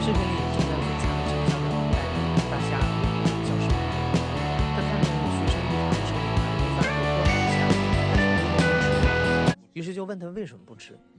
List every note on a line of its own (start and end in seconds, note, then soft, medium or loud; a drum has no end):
0.00 0.15 D2 medium
0.00 0.13 A2 medium
0.00 0.14 E3 medium
0.00 0.14 A3 medium
0.00 0.14 C#4 medium
0.00 0.14 A4 medium
0.14 0.37 E1 medium
0.14 0.80 E2 medium
0.14 0.79 B2 medium
0.14 0.80 E3 medium
0.14 0.81 B3 medium
0.14 0.81 E4 loud
0.14 0.81 F#4 medium
0.14 kick loud
0.14 open hi-hat medium
0.37 0.58 E1 medium
0.37 open hi-hat soft
0.59 0.80 C#2 medium
0.59 snare loud
0.59 open hi-hat medium
0.79 1.03 D2 medium
0.79 1.90 D3 medium
0.79 1.91 F#3 medium
0.79 1.91 A3 medium
0.79 1.91 D4 medium
0.79 1.92 F#4 medium
0.79 open hi-hat soft
1.04 1.25 D2 medium
1.04 kick medium
1.04 open hi-hat medium
1.26 1.47 D2 medium
1.26 open hi-hat medium
1.48 1.70 D2 medium
1.48 snare loud
1.48 open hi-hat medium
1.71 1.92 D2 medium
1.71 open hi-hat soft
1.91 2.14 E1 medium
1.91 2.57 E2 medium
1.91 2.57 B2 medium
1.91 2.57 E3 medium
1.91 2.58 B3 loud
1.91 2.58 E4 medium
1.91 2.59 F#4 loud
1.91 kick loud
1.91 open hi-hat medium
2.15 2.37 E2 medium
2.15 open hi-hat soft
2.37 2.58 B1 medium
2.37 snare loud
2.37 open hi-hat medium
2.57 2.80 A1 medium
2.57 3.68 A2 medium
2.57 3.68 E3 medium
2.57 3.69 A3 medium
2.57 3.69 C#4 medium
2.57 3.70 A4 medium
2.57 snare soft
2.57 open hi-hat soft
2.81 3.03 A1 medium
2.81 kick loud
2.81 open hi-hat medium
3.03 3.25 A1 medium
3.03 kick medium
3.03 open hi-hat soft
3.25 3.47 A1 medium
3.25 snare loud
3.25 open hi-hat medium
3.48 3.69 A1 medium
3.48 open hi-hat soft
3.68 3.92 E1 loud
3.68 4.35 E2 medium
3.68 4.34 B2 medium
3.68 4.35 E3 medium
3.68 4.36 B3 medium
3.68 4.35 E4 medium
3.68 4.35 F#4 medium
3.68 kick loud
3.68 open hi-hat medium
3.92 4.13 E1 medium
3.92 open hi-hat soft
4.14 4.36 E1 medium
4.14 snare loud
4.14 open hi-hat medium
4.34 4.58 D2 medium
4.34 5.46 D3 medium
4.34 5.46 F#3 medium
4.34 5.46 A3 medium
4.34 5.46 D4 medium
4.34 5.47 F#4 medium
4.34 open hi-hat soft
4.59 4.80 D2 medium
4.59 kick loud
4.59 open hi-hat medium
4.81 5.01 D2 medium
4.81 open hi-hat soft
5.02 5.24 D2 medium
5.02 snare loud
5.02 open hi-hat medium
5.26 5.47 F#2 medium
5.26 open hi-hat soft
5.46 5.68 E1 medium
5.46 6.12 E2 medium
5.46 6.13 B2 medium
5.46 6.13 E3 medium
5.46 6.13 B3 medium
5.46 6.14 E4 medium
5.46 6.14 F#4 medium
5.46 kick loud
5.46 open hi-hat medium
5.69 5.91 E2 medium
5.69 open hi-hat soft
5.91 6.13 G#1 medium
5.91 snare loud
5.91 open hi-hat medium
6.13 6.36 A1 medium
6.13 6.79 A2 medium
6.13 6.80 E3 medium
6.13 6.80 A3 medium
6.13 6.81 C#4 medium
6.13 6.81 E4 medium
6.13 open hi-hat soft
6.37 6.58 A1 medium
6.37 kick loud
6.37 open hi-hat medium
6.59 6.80 C#2 medium
6.59 kick medium
6.59 open hi-hat medium
6.80 7.02 D2 medium
6.80 7.24 D3 medium
6.80 7.24 A3 medium
6.80 7.24 D4 medium
6.80 7.25 F#4 loud
6.80 7.29 D5 medium
6.80 snare loud
6.80 open hi-hat medium
7.03 7.24 D2 medium
7.03 open hi-hat medium
7.24 7.46 G1 loud
7.24 7.45 G2 loud
7.24 7.46 D3 loud
7.24 7.46 G3 loud
7.24 9.02 G3 medium
7.24 7.48 B3 loud
7.24 7.47 D4 loud
7.24 7.47 F#4 medium
7.24 7.48 G4 loud
7.24 kick loud
7.24 crash loud
7.24 tambourine soft
7.24 crash medium
7.28 9.02 B3 medium
7.28 9.03 D4 medium
7.28 9.03 B4 medium
7.28 7.50 F#5 loud
7.38 tambourine soft
7.46 7.69 G1 medium
7.46 7.67 G2 medium
7.46 7.68 D3 medium
7.46 7.68 G3 loud
7.46 7.70 B3 medium
7.46 7.69 D4 medium
7.46 8.10 E4 medium
7.46 7.69 G4 medium
7.46 tambourine medium
7.52 8.18 E5 medium
7.69 7.91 G1 medium
7.69 7.90 G2 medium
7.69 7.91 D3 medium
7.69 7.92 G3 medium
7.69 7.93 B3 medium
7.69 7.92 D4 loud
7.69 7.92 G4 loud
7.69 snare loud
7.69 tambourine loud
7.69 crash medium
7.82 snare soft
7.82 tambourine soft
7.91 8.14 G1 medium
7.91 8.13 G2 medium
7.91 8.14 D3 medium
7.91 8.14 G3 medium
7.91 8.14 B3 loud
7.91 8.15 D4 loud
7.91 8.15 G4 medium
7.91 kick medium
7.91 tambourine medium
8.04 tambourine soft
8.14 8.36 G2 medium
8.14 8.35 G2 medium
8.14 8.36 D3 medium
8.14 8.37 G3 medium
8.14 8.37 B3 medium
8.14 8.37 D4 medium
8.14 8.37 G4 medium
8.14 8.61 D5 medium
8.14 kick loud
8.14 tambourine soft
8.14 crash medium
8.36 8.57 E2 medium
8.36 8.57 G2 medium
8.36 8.57 D3 medium
8.36 8.57 G3 medium
8.36 8.58 B3 medium
8.36 8.58 D4 medium
8.36 8.58 G4 loud
8.36 tambourine medium
8.49 tambourine soft
8.58 8.79 E2 loud
8.58 8.79 G2 medium
8.58 8.79 D3 medium
8.58 8.79 G3 medium
8.58 8.80 B3 loud
8.58 8.80 D4 medium
8.58 8.80 G4 medium
8.58 9.04 B4 medium
8.58 snare loud
8.58 tambourine loud
8.58 crash medium
8.80 9.05 D2 medium
8.80 9.01 G2 medium
8.80 9.01 D3 medium
8.80 9.01 G3 medium
8.80 9.02 B3 medium
8.80 9.02 D4 medium
8.80 9.02 G4 loud
8.92 tambourine medium
9.02 9.24 E1 loud
9.02 9.24 E2 loud
9.02 9.24 B2 loud
9.02 9.25 E3 loud
9.02 9.24 G#3 loud
9.02 9.55 G#3 medium
9.02 9.25 B3 loud
9.02 9.55 B3 medium
9.02 9.55 E4 medium
9.02 9.25 G#4 medium
9.02 9.55 B4 medium
9.02 9.50 B4 medium
9.02 kick loud
9.02 crash medium
9.14 tambourine soft
9.24 9.46 E1 medium
9.24 9.46 E2 medium
9.24 9.46 B2 medium
9.24 9.48 E3 medium
9.24 9.47 G#3 loud
9.24 9.47 B3 loud
9.24 9.48 G#4 loud
9.24 tambourine medium
9.46 9.55 E1 medium
9.46 9.55 E2 medium
9.46 9.55 B2 medium
9.46 9.55 E3 medium
9.46 9.55 G#3 medium
9.46 9.55 B3 loud
9.46 9.55 G#4 medium
9.46 snare loud
9.46 tambourine medium
9.46 crash medium
9.50 9.55 C#5 medium